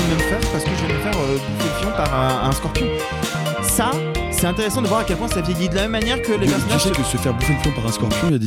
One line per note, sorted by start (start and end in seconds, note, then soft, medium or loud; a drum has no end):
0.00 0.66 G#2 medium
0.00 0.27 D#3 medium
0.00 1.58 D#3 medium
0.00 0.27 G#3 medium
0.00 0.20 C4 medium
0.00 0.27 C4 medium
0.00 0.27 D#4 medium
0.00 0.43 D#4 medium
0.00 0.89 G4 soft
0.00 0.20 C5 medium
0.08 0.17 F1 medium
0.19 1.11 C4 medium
0.19 0.66 A#4 medium
0.19 kick medium
0.19 snare soft
0.19 closed hi-hat medium
0.32 0.50 F1 medium
0.43 1.11 D#4 medium
0.43 kick loud
0.43 snare medium
0.65 0.85 D#2 medium
0.65 1.11 G#2 medium
0.65 0.87 D#3 medium
0.65 0.87 G#3 loud
0.65 0.88 C4 loud
0.65 0.88 D#4 medium
0.65 high tom medium
0.79 mid tom medium
0.88 0.99 C2 medium
0.88 1.12 D#3 medium
0.88 1.13 G#3 medium
0.88 1.13 C4 medium
0.88 1.13 D#4 medium
0.88 1.13 F4 medium
0.88 1.13 G#4 medium
0.88 mid tom medium
1.13 1.31 G#1 medium
1.13 2.27 G#2 medium
1.13 1.60 C5 medium
1.13 kick medium
1.13 crash medium
1.36 1.82 D#4 medium
1.36 closed hi-hat soft
1.48 1.66 G#2 medium
1.60 2.74 D#3 medium
1.60 2.05 F4 medium
1.60 2.06 D5 medium
1.60 snare medium
1.60 closed hi-hat medium
1.71 1.80 G1 medium
1.82 1.94 C4 soft
1.82 kick medium
1.82 closed hi-hat medium
1.94 2.13 G1 medium
1.94 2.51 D#4 soft
2.06 2.18 F4 medium
2.06 2.30 D#5 medium
2.06 kick loud
2.06 closed hi-hat medium
2.17 2.27 C2 medium
2.17 2.76 G4 soft
2.28 2.73 G#2 medium
2.28 2.75 C5 medium
2.28 closed hi-hat medium
2.41 2.50 G#1 medium
2.52 3.26 D#4 medium
2.52 kick medium
2.52 snare soft
2.52 closed hi-hat medium
2.65 2.74 G#1 medium
2.75 2.94 D#2 medium
2.75 3.68 D#3 medium
2.75 2.99 A#4 medium
2.75 kick medium
2.75 closed hi-hat medium
2.99 3.23 G4 medium
2.99 3.46 C5 medium
2.99 closed hi-hat medium
3.11 3.20 D#2 medium
3.23 4.37 A#3 medium
3.23 3.35 F4 soft
3.23 snare medium
3.23 closed hi-hat medium
3.34 3.53 D#3 medium
3.34 3.45 G4 soft
3.46 3.57 F4 medium
3.46 3.70 D5 medium
3.46 closed hi-hat medium
3.57 3.86 G2 medium
3.57 4.39 G4 medium
3.69 3.92 D#3 medium
3.69 4.16 A#4 medium
3.69 kick loud
3.69 closed hi-hat medium
3.92 4.11 D#3 medium
3.92 4.16 F3 medium
3.92 closed hi-hat medium
4.15 4.34 D#2 medium
4.15 4.39 G3 medium
4.15 4.39 F4 medium
4.15 kick medium
4.15 closed hi-hat medium
4.38 4.57 G#1 medium
4.38 5.55 G#2 medium
4.38 4.85 C5 medium
4.38 kick loud
4.38 closed hi-hat medium
4.62 4.74 C4 medium
4.62 closed hi-hat medium
4.74 4.92 G#2 medium
4.74 5.09 D#4 soft
4.85 6.48 D#3 medium
4.85 6.49 F4 medium
4.85 5.31 D5 medium
4.85 snare medium
4.85 closed hi-hat medium
4.97 5.06 G1 medium
5.08 6.06 D#4 medium
5.08 kick medium
5.08 snare soft
5.08 closed hi-hat soft
5.21 5.39 G1 medium
5.31 5.56 A#2 medium
5.31 5.55 D#5 medium
5.31 kick medium
5.31 closed hi-hat medium
5.44 5.53 C2 medium
5.55 5.79 G#2 medium
5.55 6.02 C5 medium
5.55 closed hi-hat medium
5.67 5.77 G#1 medium
5.78 6.02 G2 medium
5.78 kick medium
5.78 closed hi-hat medium
5.90 5.99 G#1 medium
6.02 6.20 F1 medium
6.02 7.64 F2 medium
6.02 6.25 A#4 medium
6.02 kick loud
6.02 closed hi-hat medium
6.24 6.71 D#4 medium
6.24 6.71 C5 medium
6.24 closed hi-hat medium
6.37 6.46 F1 medium
6.47 7.62 F3 medium
6.47 6.95 A#4 medium
6.47 snare medium
6.47 closed hi-hat medium
6.60 6.78 F2 medium
6.71 7.42 D#4 medium
6.71 6.95 D5 medium
6.71 closed hi-hat medium
6.83 7.11 G#1 medium
6.94 7.68 G4 medium
6.94 7.42 C5 medium
6.94 kick loud
6.94 snare soft
6.94 closed hi-hat medium
7.18 7.37 F2 medium
7.18 7.62 C3 medium
7.18 closed hi-hat medium
7.41 7.60 D#2 medium
7.41 7.89 D#4 soft
7.41 7.65 G4 medium
7.41 kick medium
7.41 snare soft
7.41 closed hi-hat medium
7.64 7.83 G#1 medium
7.64 8.29 G#2 medium
7.64 8.11 C5 medium
7.64 kick loud
7.64 closed hi-hat medium
7.88 8.29 D#4 medium
7.88 closed hi-hat medium
8.00 8.18 G#2 medium
8.11 8.29 D#3 medium
8.11 8.29 F4 medium
8.11 8.29 D5 medium
8.11 snare medium
8.11 closed hi-hat medium
8.23 8.29 G1 medium